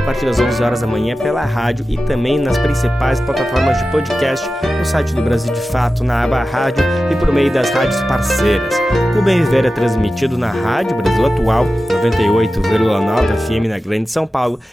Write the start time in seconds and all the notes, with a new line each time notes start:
Already playing: E4 G4 A#4 C5
0.15 E4 G4 C5
0.35 D2 D4 F#4 A4 D5
0.39 D5
0.89 D4 F#4 A4 D5
1.20 D4 F#4 D5
1.42 A1
1.96 D4 F#4 A4 D5
2.29 D4 F#4 D5
2.48 A#1 F4 A4 A#4 D5
2.53 F4 D5
3.01 F4 A4 A#4 D5
3.33 F4 G4 A4 D5 D#5
3.56 F2 A4 F5
4.08 F4 A4 A#4 D5
4.42 F4 A4 D5
4.62 D#2 D#4 G4 A#4 D#5
5.15 D#4 G4 A#4 D5
5.48 D#4 A#4 D5
5.70 A#1
6.23 D#4 G4 A#4 D5
6.56 D#4 A#4 D5
6.76 F2 D#4 F4 A4 C5
7.30 D#4 F4 A4 C5
7.62 D#4 F4 G4 C5 D#5
7.71 F4
7.75 D5
7.84 C2
8.25 D#4
8.30 C5
8.37 D#4 F4 A4 C5 D5
8.70 D#4 F4 C5
8.90 A#1 D4 F4 G4 A#4
8.95 A#4
9.45 D4 F4 G4 A#4
9.77 D4 F4 A#4
9.97 F2
10.51 D4 F4 G4 A#4
10.84 D4 F4 A#4
11.05 A#1 D4 F4 A4
11.59 D4 F4 A4 A#4
11.90 D4 F4 A#4
12.12 F2 A#4
12.64 D4 A#4
12.68 F4 A4
12.75 A4
12.99 D4 F4 A4
13.17 D#2 D#4 G4 A#4
13.22 G4 D5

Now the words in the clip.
a partir das 11 horas da manhã pela rádio e também nas principais plataformas de podcast, no site do Brasil de Fato, na aba Rádio e por meio das rádios parceiras. O Bem Viver é transmitido na Rádio Brasil Atual, 98,9 FM na Grande São Paulo